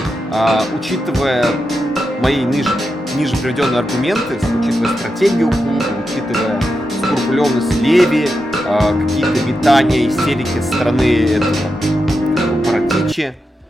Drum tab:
HH |x-x-x-x-x-x-x-x-|x-x-x-x-x-x-x-x-|x-x-x-x-x-x-x-x-|x-x-x-x-x-x-x-x-|
SD |---r------r---r-|---r------r---r-|---r------r---r-|---r------r---r-|
BD |o-------o-------|o-------o-------|o-------o-------|o-------o-------|

HH |x-x-x-x-x-x-x-x-|x-x-x-x-x-x-x-x-|
SD |---r------r---r-|---r------r---r-|
BD |o-------o-------|o-------o-------|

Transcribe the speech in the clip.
э, учитывая мои ниже, ниже приведенные аргументы, учитывая стратегию клуба, учитывая скрупулевность Леви, э, какие-то метания, истерики со стороны этого как его, Паратичи,